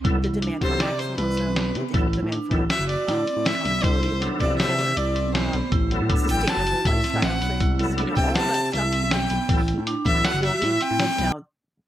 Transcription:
<<
  \new Staff \with { instrumentName = "Violin" } { \time 5/4 \key c \lydian \tempo 4 = 159 r4. c''8 d''8 c''8 b'4. r8 | r2 e''8 d''4. e''4 | c''4 r8 d''8 e''4 d''4 c''4 | r4. g''8 a''4 e''4 fis''4 |
r4. g''8 a''4 e''4 g''4 | r4. e''8 fis''8 e''4 g''4. | }
  \new Staff \with { instrumentName = "Vibraphone" } { \time 5/4 \key c \lydian e'4 d'8 e'8 g'4 e'8 c'4 b8 | e'4 d'8 e'8 fis'4 e'8 c'4 b8 | e'4 d'8 e'8 g'4 e'8 c'4 b8 | e'4 d'8 e'8 fis'4 e'8 c'4 b8 |
e'4 d'8 e'8 g'4 e'8 c'4 b8 | e'4 d'8 e'8 fis'4 e'8 c'4 b8 | }
  \new Staff \with { instrumentName = "Tonewheel organ" } { \time 5/4 \key c \lydian <fis b e' a'>8 r4 <fis b e' a'>8 r2. | <fis b e' a'>8 r4 <fis b e' a'>8 r2. | r4 <fis b e' a'>4 <fis b e' c''>8 r2 r8 | r8 <fis b e' a'>4. <fis b e' a'>8 r2 r8 |
r8 <fis b e' a'>4. <fis b e' a'>8 r2 r8 | <fis b e' a'>8 r4 <fis b e' a'>8 r2. | }
  \new Staff \with { instrumentName = "Analog synth bass" } { \clef bass \time 5/4 \key c \lydian c,8. c,8 r16 c8. c8. c,8. b,,8. c16 r16 | a,,8. a,8 r16 a,,8 r16 fis,,8 r16 a,8 r16 a,8 r16 b,,8 | c,8. c,8 r16 c8. c8. c,8. b,,8. b,,16 r16 | a,,8. a,8 r16 a,,8 r16 fis,,8 r16 a,8 r16 a,16 a,,8 b,,8 |
c,8. c,8 r16 c8. c8. c,8. b,,8. b,,16 r16 | a,,8. a,8 r16 a,,8 r16 fis,,8 r16 a,8 r16 a,8 r16 b,,8 | }
  \new DrumStaff \with { instrumentName = "Drums" } \drummode { \time 5/4 <hh bd>8 hh8 hh8 <hh bd>8 <hh sn>8 hh8 hh8 hh8 <hh sn>8 hh8 | <hh bd>8 hh8 hh8 <hh bd>8 <hh sn>8 hh8 <hh sn>8 hh8 <hh sn>8 hh8 | <hh bd>8 hh8 hh8 <hh bd>8 <hh sn>8 <hh sn>8 hh8 hh8 <hh sn>8 hh8 | <hh bd>8 hh8 <hh bd>8 hh8 <hh sn>8 hh8 <hh bd>8 <hh sn>8 <hh sn>8 hh8 |
<hh bd>8 hh8 hh8 <hh bd>8 <hh sn>8 hh8 hh8 hh8 <hh sn>8 hh8 | <hh bd>8 hh8 hh8 <hh bd>8 <hh sn>8 hh8 hh8 hh8 <hh sn>8 <hh sn>8 | }
>>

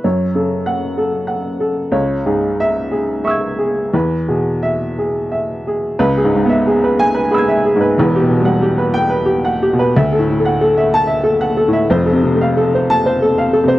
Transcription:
<<
  \new Staff \with { instrumentName = "Upright piano" } { \time 3/4 \key cis \phrygian \tempo 4 = 92 << { r4 fis''4 r4 | r4 e''4 <cis''' e''' gis'''>4 | r4 e''4 r4 | r4. gis''8 <b'' e''' gis'''>4 |
r4. g''8 r4 | r4. a''8 r4 | r4. a''8 r4 | } \\ { cis''8 a'8. r16 a'8 fis''8 a'8 | cis''8 gis'8. r16 gis'8 e''8 gis'8 | b'8 gis'8. r16 gis'8 e''8 gis'8 | b'16 gis'16 gis,16 e''16 gis'16 b'8 b'16 gis'16 e''16 gis'16 b'16 |
b'16 g'16 b,16 fis''16 g'16 b'8 b'16 g'16 fis''16 g'16 b'16 | e''16 a'16 a,16 fis''16 a'16 e''8 e''16 a'16 fis''16 a'16 e''16 | c''16 a'16 c16 f''16 a'16 c''8 c''16 a'16 f''16 a'16 c''16 | } >> }
  \new Staff \with { instrumentName = "Upright piano" } { \clef bass \time 3/4 \key cis \phrygian fis,8 cis4 r4. | cis,8 gis,4 r4. | e,8 b,4 r4. | \tuplet 3/2 { cis,8 gis,8 b8 } r4 \tuplet 3/2 { r4 gis,8 } |
\tuplet 3/2 { <e,, e,>8 b,8 g8 } r4 \tuplet 3/2 { r4 b,8 } | \tuplet 3/2 { d,8 a,8 a8 } r4 \tuplet 3/2 { r4 a,8 } | \tuplet 3/2 { <f,, f,>8 c8 a8 } r4 \tuplet 3/2 { r4 c8 } | }
>>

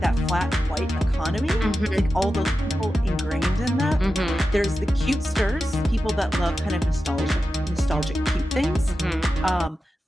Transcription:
<<
  \new Staff \with { instrumentName = "Synth pluck" } { \clef bass \time 4/4 \key des \lydian \tempo 4 = 124 bes16 ees16 r16 des'16 ees16 r16 bes16 ees16 r16 des'16 ees16 r16 bes16 ees16 r16 des'16 | ees16 r16 bes16 ees16 r16 des'16 ees16 r16 bes16 ees16 r16 des'16 ees16 r16 bes16 ees16 | ees16 r16 des'16 ees16 r16 ees'16 ees16 r16 des'16 ees16 r16 ees'16 ees16 r16 des'16 ees16 | r16 ees'16 ees16 r16 des'16 ees16 r16 ees'16 ees16 r16 des'16 ees16 r16 ees'16 ees16 r16 |
des'16 ees16 r16 ees'16 ees16 r16 des'16 ees16 r16 ees'16 ees16 r16 des'16 ees16 r16 ees'16 | }
  \new Staff \with { instrumentName = "Analog synth bass" } { \clef bass \time 4/4 \key des \lydian ees,16 ees,16 des,16 ees,16 ees,16 ees,16 ees,16 ees,16 ees,16 ees,16 ees,16 ees,16 ees,16 ees,16 ees,16 ees,16 | ees,16 ees,16 ees,16 ees,16 f,16 f,16 f,16 f,16 des,16 des,16 des,16 des,16 g,16 g,16 g,16 g,16 | des,16 des,16 aes,,16 des,16 des,16 des,16 des,16 des,16 des,16 des,16 des,16 des,16 des,16 des,16 des,16 des,16 | des,16 des,16 des,16 des,16 ees,16 ees,16 ees,16 ees,16 ees,16 ees,16 ees,16 ees,16 des,16 des,16 des,16 des,16 |
des,16 des,16 aes,,16 des,16 des,16 des,16 des,16 des,16 des,16 des,16 des,16 des,16 des,16 des,16 des,16 des,16 | }
  \new DrumStaff \with { instrumentName = "Drums" } \drummode { \time 4/4 <hh bd>16 hh16 hh16 hh16 <hc hh bd>16 hh16 hh16 hh16 <hh bd>16 hh16 hh16 hh16 <hc hh bd>16 hh16 hh16 hh16 | <hh bd>16 hh16 hh16 hh16 <hc hh bd>16 hh16 hh16 hh16 <hh bd>16 hh16 hh16 hh16 <hc hh bd>16 hh16 hh16 hh16 | <hh bd>16 hh16 hh16 hh16 <hc hh bd>16 hh16 hh16 hh16 <hh bd>16 hh16 hh16 hh16 <hc hh bd>16 hh16 hh16 hh16 | <hh bd>16 hh16 hh16 hh16 <hc hh bd>16 hh16 hh16 hh16 <hh bd>16 hh16 hh16 hh16 <hc hh bd>16 hh16 hh16 hh16 |
<hh bd>16 hh16 hh16 hh16 <hc hh bd>16 hh16 hh16 hh16 <hh bd>16 hh16 hh16 hh16 <hc hh bd>16 hh16 hh16 hh16 | }
>>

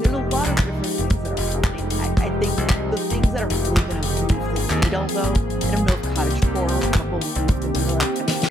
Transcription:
<<
  \new Staff \with { instrumentName = "Analog polysynth" } { \time 4/4 \key f \minor \tempo 4 = 113 <f aes ees' g'>2.~ <f aes ees' g'>8 <f aes ees' g'>8 | <f aes ees' g'>2.~ <f aes ees' g'>8 <f aes ees' g'>8 | <f bes c' aes'>2.~ <f bes c' aes'>8 <ees bes c' g'>8 | <ees bes c' g'>2.~ <ees bes c' g'>8 <ees bes c' g'>8 | }
  \new Staff \with { instrumentName = "Picked electric bass" } { \clef bass \time 4/4 \key f \minor f,,8. c,8. r16 f,,8. f,,8. f,,8. | f,,8. c,8. r16 f,,8. f,,8. f,,8. | aes,,8. ees,8. r16 aes,,8. aes,,8. c,8. | c,8. g,,8. r16 c,8. c,8 r4 | }
  \new DrumStaff \with { instrumentName = "Drums" } \drummode { \time 4/4 <hh bd>8 hho16 <hc hh>16 <hc hh bd>8 hho16 hh16 <hh bd>16 hh16 hho16 hh16 <hc hh bd>16 hh16 hho16 hh16 | <hh bd>8 hho16 hh16 <hc hh bd>8 hho16 hh16 <hh bd>16 hh16 hho16 hh16 <hc hh bd>16 hh16 hho16 hh16 | <hh bd>8 hho16 <hc hh>16 <hc hh bd>8 hho16 hh16 <hh bd>16 hh16 hho16 hh16 <hc hh bd>16 hh16 hho16 hh16 | <hh bd>16 hh16 hho16 <hc hh>16 <hc hh bd>8 hho16 hh16 <hh bd>16 hh16 hho16 hh16 <hc hh>16 hh16 <hho sn>16 <hh sn>16 | }
>>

